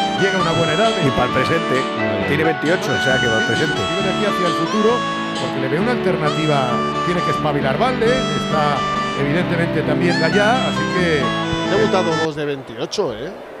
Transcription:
Already playing: steel-string acoustic guitar A2 D3 G3 D4 E4, overdriven electric guitar A2 E3 C#4 G4, harmonica G5
0.16 steel-string acoustic guitar G3 D4 E4, overdriven electric guitar C#4 G4, harmonica F#5
0.39 fingered electric bass D2, steel-string acoustic guitar D3 F#3 A3 D4 E4, overdriven electric guitar F#4, harmonica E5
0.61 steel-string acoustic guitar A3 D4 E4, overdriven electric guitar F#4
0.84 steel-string acoustic guitar D3 F#3 A3 D4 E4, overdriven electric guitar F#4, tambourine
1.07 steel-string acoustic guitar A3 D4 E4, overdriven electric guitar F#4, harmonica C#5
1.29 fingered electric bass A1, overdriven electric guitar D3 F#4, steel-string acoustic guitar F#3 A3 D4 E4, harmonica D5
1.53 steel-string acoustic guitar A3 D4 E4
1.75 steel-string acoustic guitar D3 F#3 A3 D4 E4, overdriven electric guitar F#4, tambourine
1.97 steel-string acoustic guitar A3 D4 E4, overdriven electric guitar F#4, mandolin C5 E5
2.19 steel-string acoustic guitar F#2 C#3 F#3 A3 C#4 F#4, fingered electric bass F#2, mandolin C5 E5
2.42 steel-string acoustic guitar F#3 A3 C#4 F#4, mandolin F#5
2.65 steel-string acoustic guitar F#2 C#3 F#3 A3 C#4 F#4, tambourine
2.87 steel-string acoustic guitar F#3 A3 C#4 F#4, harmonica F#5
3.10 fingered electric bass C#2, overdriven electric guitar F#2 C#3, steel-string acoustic guitar F#3 A3 C#4 F#4
3.33 steel-string acoustic guitar F#3 A3 C#4 F#4
3.55 steel-string acoustic guitar F#2 C#3 F#3 A3 C#4 F#4, tambourine
3.76 steel-string acoustic guitar F#4, harmonica E5
3.80 steel-string acoustic guitar F#3 A3 C#4
4.00 fingered electric bass D2, steel-string acoustic guitar D3 A3 E4 F#4, overdriven electric guitar D4
4.22 steel-string acoustic guitar A3 E4 F#4, overdriven electric guitar D4
4.31 harmonica D5
4.45 steel-string acoustic guitar D3 A3 E4 F#4, overdriven electric guitar D4, tambourine
4.66 overdriven electric guitar D4, steel-string acoustic guitar E4 F#4, harmonica C#5
4.70 steel-string acoustic guitar A3
4.89 fingered electric bass A1, overdriven electric guitar A2 A3, steel-string acoustic guitar E3 B3 C#4 E4
5.12 steel-string acoustic guitar B3 C#4 E4
5.35 steel-string acoustic guitar A2 E3 B3 C#4 E4, overdriven electric guitar A3, tambourine
5.56 overdriven electric guitar A3, steel-string acoustic guitar B3 C#4 E4
5.79 fingered electric bass D2, steel-string acoustic guitar D3 A3 D4 F#4, overdriven electric guitar F#3
6.02 steel-string acoustic guitar A3 D4 F#4
6.24 steel-string acoustic guitar D3 A3 D4 F#4, fingered electric bass D3, harmonica E5
6.47 steel-string acoustic guitar A3 D4 F#4
6.69 fingered electric bass D2, steel-string acoustic guitar D3 A3 D4 F#4, harmonica D5
6.91 overdriven electric guitar D3 F#3, steel-string acoustic guitar A3 D4 F#4, harmonica D5
7.14 steel-string acoustic guitar D3 A3 D4 F#4, overdriven electric guitar F#3, harmonica D5
7.36 fingered electric bass D2, steel-string acoustic guitar A3 D4 F#4
7.59 fingered electric bass D2, steel-string acoustic guitar D3 A3 B3 G4, overdriven electric guitar G3
7.82 steel-string acoustic guitar A3 B3 G4
8.04 steel-string acoustic guitar D3 A3 B3 G4, fingered electric bass D3, harmonica E5
8.27 steel-string acoustic guitar A3 B3 G4
8.50 fingered electric bass D2, steel-string acoustic guitar D3 A3 B3 G4, harmonica D5
8.73 overdriven electric guitar D3 G3, steel-string acoustic guitar A3 B3 G4, harmonica D5
8.95 steel-string acoustic guitar D3 A3 B3 G4, overdriven electric guitar G3, harmonica D5
9.17 fingered electric bass C2, overdriven electric guitar C3 E3 C4, steel-string acoustic guitar G3 D4 E4
9.40 fingered electric bass C2, steel-string acoustic guitar C3 E3 G3 D4 E4
9.62 steel-string acoustic guitar G3 D4 E4
9.84 steel-string acoustic guitar C3 E3 G3 D4 E4, fingered electric bass C3
10.08 steel-string acoustic guitar G3 E4, harmonica A5
10.29 fingered electric bass C2, overdriven electric guitar C3 C4, steel-string acoustic guitar E3 G3, harmonica F#5
10.33 steel-string acoustic guitar D4 E4
10.53 overdriven electric guitar C3 E3 C4, steel-string acoustic guitar G3 D4 E4, harmonica E5
10.76 steel-string acoustic guitar C3 E3 G3 D4 E4, harmonica C5
10.97 fingered electric bass E2, steel-string acoustic guitar G3 D4 E4, harmonica E5
11.18 fingered electric bass A1, steel-string acoustic guitar A2 E3 A3 C#4 E4
11.23 harmonica C#5
11.42 steel-string acoustic guitar A3 C#4 E4, harmonica B4
11.64 steel-string acoustic guitar A2 E3 A3 C#4 E4, fingered electric bass A2, harmonica A4
11.87 steel-string acoustic guitar A3 C#4 E4, harmonica B4
12.09 fingered electric bass A1, steel-string acoustic guitar E3 A3 C#4 E4, harmonica A4

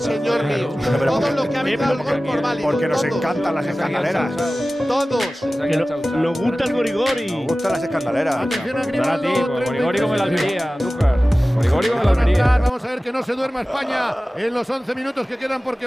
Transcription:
Already playing: harmonium D3 B3 F#4, downlifter
0.04 grand piano D4 D5
0.87 grand piano B3 B4
1.07 harmonium G3 E4, grand piano E4 E5
1.28 grand piano D4 D5
1.49 grand piano C#4 C#5
1.80 grand piano B3 B4
2.11 grand piano C#4 C#5
2.32 grand piano D4 D5
2.73 grand piano B3 B4
3.04 grand piano A#3 A#4
3.14 grand piano B3 B4
3.35 grand piano D4 D5
4.18 grand piano B3 B4
4.38 grand piano B3 B4, closed hi-hat, crash
4.59 grand piano D4 D5
4.70 closed hi-hat
4.80 grand piano C#4 C#5
5.00 closed hi-hat
5.11 grand piano B3 B4
5.21 clap, closed hi-hat
5.42 grand piano C#4 C#5
5.52 closed hi-hat
5.63 grand piano D4 D5
5.73 closed hi-hat
6.04 grand piano B3 B4, closed hi-hat
6.35 grand piano A#3 A#4, closed hi-hat
6.45 grand piano B3 B4
6.66 grand piano D4 D5, closed hi-hat
6.87 closed hi-hat
7.07 clap
7.18 closed hi-hat
7.28 closed hi-hat
7.49 grand piano B3 B4, closed hi-hat
7.59 closed hi-hat
7.64 closed hi-hat
7.70 grand piano E4 E5, closed hi-hat
7.75 closed hi-hat
7.90 grand piano D4 D5
8.01 closed hi-hat
8.11 grand piano C#4 C#5
8.32 closed hi-hat
8.42 grand piano B3 B4
8.52 clap, closed hi-hat
8.73 grand piano C#4 C#5
8.83 closed hi-hat
8.94 grand piano D4 D5
9.04 closed hi-hat
9.35 grand piano B3 B4, closed hi-hat
9.66 grand piano A#3 A#4, closed hi-hat
9.76 grand piano B3 B4
9.97 grand piano D4 D5, closed hi-hat
10.18 closed hi-hat
10.39 clap
10.49 closed hi-hat
10.59 closed hi-hat
10.80 grand piano B3 B4, open hi-hat
10.90 closed hi-hat
11.01 808-style bass B1, grand piano B3 B4, kick, closed hi-hat
11.21 grand piano D4 D5
11.32 808-style bass B2, kick, closed hi-hat
11.42 grand piano C#4 C#5
11.63 808-style bass D2, closed hi-hat
11.73 grand piano B3 B4
11.83 clap, closed hi-hat
12.04 808-style bass B1, grand piano C#4 C#5, kick
12.14 closed hi-hat
12.25 grand piano D4 D5
12.35 808-style bass B2, closed hi-hat
12.45 808-style bass B1, kick
12.66 grand piano B4, closed hi-hat

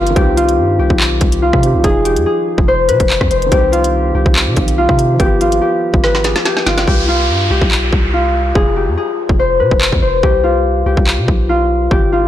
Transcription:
Already playing: 808-style bass G1, grand piano F3 B3 G4, harp F4 G4 B4
0.07 grand piano D#3, closed hi-hat
0.16 808-style bass C2, grand piano C4, harp G4, kick, closed hi-hat
0.22 grand piano G4
0.37 harp F4, closed hi-hat
0.49 closed hi-hat
0.58 808-style bass G2
0.79 808-style bass C2, harp G4
0.90 808-style bass B1, kick
1.00 clap
1.21 808-style bass C2, kick, closed hi-hat
1.32 closed hi-hat
1.42 harp F4
1.53 808-style bass C3, kick, cross-stick
1.61 grand piano D#3 C4, closed hi-hat
1.66 grand piano G4
1.74 808-style bass B1
1.79 grand piano F3
1.84 808-style bass F1, grand piano D#4, harp G#4, kick, closed hi-hat
1.90 grand piano G#4
2.05 harp G4, closed hi-hat
2.16 808-style bass F2, closed hi-hat
2.26 harp G#4
2.58 808-style bass F1, kick
2.68 harp C5
2.88 808-style bass C3, harp B4, closed hi-hat
3.00 808-style bass F1, kick, closed hi-hat
3.10 clap, closed hi-hat
3.21 808-style bass F2, kick, cross-stick
3.31 808-style bass F1, harp C5, closed hi-hat
3.42 closed hi-hat
3.46 grand piano D#3
3.52 808-style bass C2, grand piano C4, harp G4, kick, closed hi-hat
3.58 grand piano G4
3.72 harp F4, closed hi-hat
3.84 closed hi-hat
4.15 808-style bass C2, harp G4
4.26 808-style bass C2, kick
4.36 clap
4.47 808-style bass C3
4.54 808-style bass B1, grand piano D#3 C4, kick, closed hi-hat
4.60 grand piano F4
4.68 closed hi-hat
4.78 harp F4
4.89 808-style bass C3, kick, cross-stick
4.99 closed hi-hat
5.14 grand piano F3
5.20 808-style bass G1, grand piano B3, harp G4, kick, closed hi-hat
5.25 grand piano G4
5.41 808-style bass G#1, harp F4, closed hi-hat
5.52 closed hi-hat
5.61 harp G4
5.94 808-style bass G1, kick
6.04 harp B4, snare
6.15 808-style bass G#1, snare
6.24 harp G#4, snare, closed hi-hat
6.36 snare, closed hi-hat
6.45 harp G4, snare, closed hi-hat
6.57 snare
6.67 808-style bass G1, harp F4, snare, closed hi-hat
6.78 snare, closed hi-hat
6.87 808-style bass C2, harp G4, kick, downlifter
7.08 harp F4
7.30 808-style bass G2
7.50 808-style bass C2, harp G4
7.62 808-style bass B1, kick
7.71 clap
7.93 808-style bass C2, kick
8.13 harp F4
8.55 808-style bass F1, harp G#4, kick
8.76 harp G4
8.87 808-style bass F2
8.97 harp G#4
9.29 808-style bass F1, kick
9.39 harp C5
9.60 808-style bass C3, harp B4
9.71 808-style bass F1, kick
9.81 clap
9.92 808-style bass F2, kick
10.02 808-style bass F1, harp C5
10.23 808-style bass C2, harp G4, kick
10.44 harp F4
10.86 808-style bass C2, harp G4
10.97 808-style bass C2, kick
11.07 clap
11.18 808-style bass C3
11.28 808-style bass B1, kick
11.49 harp F4
11.91 808-style bass G1, harp G4, kick
12.12 808-style bass G#1, harp F4

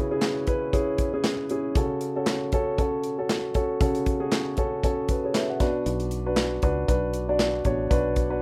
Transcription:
Already playing: grand piano C#3 C#4 E4 F#4 G#4 B4
0.11 grand piano C#4 E4 G#4
0.21 snare, clap, closed hi-hat
0.47 grand piano C#4 E4 B4, kick, closed hi-hat
0.73 grand piano C#4 E4 G#4, kick, closed hi-hat
0.98 kick, closed hi-hat
1.14 grand piano C#4 E4 G#4
1.24 snare, clap, closed hi-hat
1.49 grand piano C#4 E4 G#4, closed hi-hat
1.75 grand piano C#3 C#4 F#4 A4, kick, closed hi-hat
2.01 closed hi-hat
2.16 grand piano C#4 F#4 A4
2.26 snare, clap, closed hi-hat
2.52 grand piano C#4 F#4 A4, kick, closed hi-hat
2.78 grand piano C#4 F#4 A4, kick, closed hi-hat
3.04 closed hi-hat
3.19 grand piano C#4 F#4 A4
3.29 snare, clap, closed hi-hat
3.54 grand piano C#4 F#4 A4, kick, closed hi-hat
3.81 grand piano C#3 C#4 F#4 A4, kick, closed hi-hat
3.95 closed hi-hat
4.06 kick, closed hi-hat
4.20 grand piano C#4 F#4 G#4
4.31 snare, clap, closed hi-hat
4.57 grand piano C#4 F#4 A4, kick, closed hi-hat
4.83 grand piano C#4 F#4 A4, kick, closed hi-hat
5.08 grand piano F#4 B4, kick, closed hi-hat
5.24 grand piano G#4 C#5
5.34 grand piano B4 E5, snare, clap, closed hi-hat
5.50 grand piano C#5 F#5
5.60 grand piano B2 D4 F#4 B4, kick, snare, closed hi-hat
5.86 fingered electric bass B1, closed hi-hat
6.00 closed hi-hat
6.11 closed hi-hat
6.26 grand piano D4 F#4 B4
6.36 snare, clap, closed hi-hat
6.62 fingered electric bass C#2, grand piano D4 F#4 B4, kick, closed hi-hat
6.88 fingered electric bass B1, grand piano D4 F#4 B4, kick, closed hi-hat
7.13 closed hi-hat
7.29 grand piano D4 F#4 D5
7.39 snare, clap, closed hi-hat
7.65 fingered electric bass A1, grand piano B2 D4 F#4 C#5, kick, closed hi-hat
7.90 fingered electric bass B1, grand piano D4 F#4 B4, kick, closed hi-hat
8.16 kick, closed hi-hat
8.30 grand piano D4 F#4 B4

